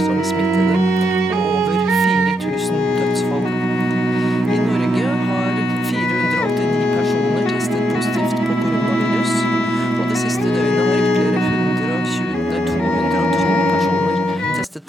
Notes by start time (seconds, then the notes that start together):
Already playing: F#2 F#3 D#4 A#4
0.19 E4
0.75 F#4
1.32 G#4
1.87 A#4
2.41 B2 F#3 D#4 G#4
3.45 F#4
4.47 G#4
4.72 E4
4.97 F#4
5.96 B4
6.44 B2 G#3 E4 G#4
7.46 F#4
7.70 G#4
7.95 F#4
8.18 D#4
8.43 E4
10.15 F#4
10.40 F#3 D#4 G#4
11.36 F#4
12.34 E2 E3 C#4 G#4
12.83 A#4
13.35 F#2
14.43 B2 D#3 B3 B4